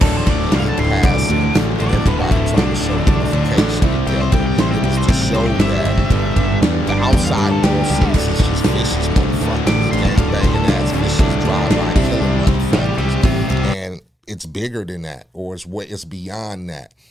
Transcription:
0.01 D1 D2 A2 D3 D4 F#4 A4 D5, kick, crash
0.17 C5
0.26 D1 D2 A2 D3 D5, kick, ride
0.40 snare
0.51 C2 D2 A2 D3 D4 F#4 A4 D5, snare, ride
0.56 F5
0.69 A5
0.77 D1 D2 A2 D3 C6, ride
1.03 C2 D2 A2 D3 D4 F#4 A4 D5 D6, kick, ride
1.29 D2 A2 D3, ride
1.54 A1 D2 A2 D3 D4 F#4 A4 D5, snare, ride
1.80 A1 D2 A2 D3 D5, ride
1.93 kick
2.06 D1 D2 A2 D3 D4 F#4 A4 B4, kick, ride
2.18 F#4
2.31 D1 D2 A2 D3 E4, kick, ride
2.55 C2 D2 A2 D3 D4 F#4 A4 D5, snare, ride
2.80 D1 D2 A2 D3, ride
3.06 C2 D2 A2 D3 D4 F#4 A4 D5, kick, ride
3.32 D2 A2 D3, ride
3.55 A1 D2 D4 F#4 A4 D5, snare, ride
3.59 D2 A2 D3
3.82 C2 C3 G3 C4 E4 G4 C5 E5, kick, ride
4.07 C2 C3 G3 C4 G5, ride
4.21 C5
4.32 C2 C3 G3 C4 G5, kick, ride
4.47 G5
4.57 A1 C3 G3 C4 E4 G4 C5 E5, snare, ride
4.71 G5
4.83 C2 C3 G3 C4 G5, ride
4.97 C5
5.08 A1 C3 G3 C4 E4 G4 C5 E5 G5, kick, ride
5.22 G5
5.32 C2 C3 G3 C4 C5, ride
5.46 G5
5.57 G1 C3 G3 C4 E4 G4 C5 E5, snare, ride
5.85 G1 C3 G3 C4, ride
5.98 kick, snare
6.10 G1 G2 D3 G3 D4 G4 B4 D5, kick, ride
6.36 G1 G2 D3 G3, kick, ride
6.61 E2 G2 D3 G3 D4 G4 B4 D5, snare, ride
6.87 G1 G2 D3 G3 D6, ride
6.98 A5
7.11 E2 G2 D3 G3 D4 G4 B4 D5 G5, kick, ride
7.24 F5
7.37 G2 D3 G3 D5, ride
7.51 A4
7.63 D2 G2 D3 G3 D4 G4 B4 D5, snare, ride
7.88 C#2 G2 D3 G3, ride
8.02 kick, snare
8.14 D1 D2 A2 D3 D4 F#4 A4 D5, kick, crash
8.40 D1 D2 A2 D3, kick, ride
8.52 snare
8.64 C2 D2 A2 D3 D4 F#4 A4, snare, ride
8.68 D5
8.90 D1 D2 A2 D3, ride
9.16 C2 D2 A2 D3 D4 F#4 A4 C5, kick, ride
9.40 D2 A2 D3, ride
9.44 D3
9.66 A1 D2 A2 D3 D4 F#4 A4 D5 D6, snare, ride
9.91 A1 D2 A2 D3 C6, ride
10.03 A5, kick
10.15 D1 D2 F5, kick, ride
10.19 A2 D3 D4 F#4 A4 D5
10.28 D5
10.41 D1 D2 C5, kick, ride
10.46 A2 D3
10.54 A4, snare
10.68 C2 D2 A2 D3 D4 F4 F#4 A4 D5, snare, ride
10.81 D4
10.93 D1 D2 A2 D3 D4, ride
11.19 C2 D2 A2 D3 D4 F#4 A4 E5, kick, ride
11.44 D2 A2 D3, ride
11.68 A1 D2 D4 F#4 A4 D5, snare, ride
11.72 D2 A2 D3
11.95 C2 C3 G3 C4 E4 G4 C5 E5, kick, crash
12.21 C2 C3 G3 C4
12.47 C2 C3 G3 C4, kick, ride
12.71 A1 C3 G3 C4 E4 G4 C5 D5 B5, snare, ride
12.97 C2 C3 G3 C4 D5 B5, ride
13.23 A1 C3 G3 C4 E4 G4 C5 E5 C6, kick, ride
13.48 C2 C3 G3 C4 E5 C6, ride

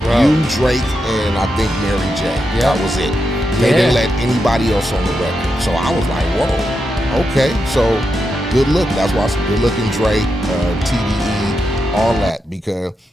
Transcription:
0.05 E1 C3 G3 C4, kick, crash
0.25 D2 C3 G3 C4, crash
0.43 E1 C3 G3 C4, snare, crash
0.63 E1 C3 G3 C4, kick, crash
0.82 E1 C3 G3 C4 D6, kick, snare
0.96 C#6
1.02 D2 C3 G3 C4
1.09 C6
1.21 E1 C3 G3 C4 B5, mid tom
1.36 C6, floor tom
1.41 B1 C3 G3 C4
1.59 G1 G2 D3 G3 D4 D5, kick, crash
1.89 kick
1.97 G1 E4 E5, snare, crash
2.17 G1 G2 D3 G3
2.36 G1 D4 D5, kick, crash
2.56 kick
2.75 G1 F4 F5, snare, crash
2.94 G1 G4 G5, kick
3.13 G1 G2 D3 G3, kick, crash
3.42 kick
3.52 G1, snare, crash
3.71 G1 G2 D3 G3
3.90 G1, kick, crash
4.10 kick
4.29 G1, snare, crash
4.48 G1, kick
4.67 F1 F2 C3 F3 A4 A5, kick, crash
4.96 kick
5.04 F1 A4 A5, snare, crash
5.22 F1 C3 F3 G4 G5
5.28 F2
5.40 F1 F4 F5, kick, crash
5.63 kick
5.83 F1, snare, crash
6.02 B1, kick
6.18 C2 C3 G3 E5, kick, crash
6.22 C4 E4
6.49 kick
6.59 C2, snare, crash
6.77 C2 C3 G3 C4
6.96 C2 D5, kick, crash
7.17 kick
7.36 C2, snare, crash
7.55 C2, kick
7.72 G1 G2 D3 G3 D4 D5, kick, crash
7.93 D4 D5
8.03 kick
8.13 G1 E4 E5, snare, crash
8.30 G1 G2 D3 G3 D5
8.35 D4
8.51 G1, kick, crash
8.71 kick
8.87 G1 F4 F5, snare, crash
9.07 G1 G4 G5, kick
9.27 G1 G2 D3 G3, kick, crash
9.57 kick
9.66 G1, snare, crash
9.85 G1 G2 D3 G3
10.05 G1, kick, crash
10.24 kick
10.43 G1, snare, crash
10.62 E1, kick
10.81 F1 F2 C3 E4 E5, kick, crash
10.86 F3
11.10 kick
11.20 F1 F4 F5, snare, crash
11.39 F1 C3 F3 G4 G5
11.43 F2
11.58 F1, kick, crash
11.78 kick
11.96 F1 F4 F5, snare, crash
12.16 F1, kick

